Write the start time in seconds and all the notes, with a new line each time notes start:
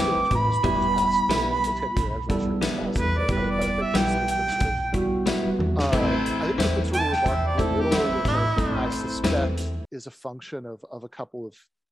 Already playing: E3 A3 C4 E4 B4
0.00 C4 E4 D6
0.16 A1
0.31 A2, kick, closed hi-hat
0.35 B5
0.63 E1 G3 B3 E4 G4, kick, closed hi-hat
0.98 closed hi-hat
1.29 B1 G3 B3 E4, snare, closed hi-hat, tambourine
1.64 closed hi-hat
1.97 B1, kick, closed hi-hat
2.29 G3 B3 E4 A4, kick, closed hi-hat
2.62 G3 B3 E4, snare, closed hi-hat, tambourine
2.81 E1
2.96 E2 B4, kick, closed hi-hat
3.18 D5
3.29 E1 G3 B3 E4 G4 B4, kick, closed hi-hat
3.50 D5
3.62 closed hi-hat
3.82 E5
3.94 B1 G3 B3 E4, snare, closed hi-hat, tambourine
3.98 G5
4.28 G5, closed hi-hat
4.47 snare
4.60 B1, kick, closed hi-hat
4.92 G3 B3 E4 F#4, kick, closed hi-hat
5.26 G3 B3 E4, snare, closed hi-hat, tambourine
5.45 E1
5.59 E2, high tom
5.79 snare
5.91 A1 E3 A3 C4 E4 A4 C5, kick, closed hi-hat, crash
6.26 closed hi-hat
6.58 E2 E3 C4 E4, snare, closed hi-hat, tambourine
6.93 A5, closed hi-hat
7.12 G5, snare
7.25 E2 E4 A4 C5 E5, kick, closed hi-hat
7.47 D5
7.58 A3 C4 E4 A4, kick, closed hi-hat
7.62 A4
7.81 G4
7.90 E3 C4 E4 A4 C5, snare, closed hi-hat, tambourine
7.95 E4
8.10 A1
8.25 A2 E4, kick, closed hi-hat
8.56 A1 A3 C4 E4 A4 C5, kick, closed hi-hat
8.92 closed hi-hat
9.24 E2 E3 C4 E4, snare, closed hi-hat, tambourine
9.58 closed hi-hat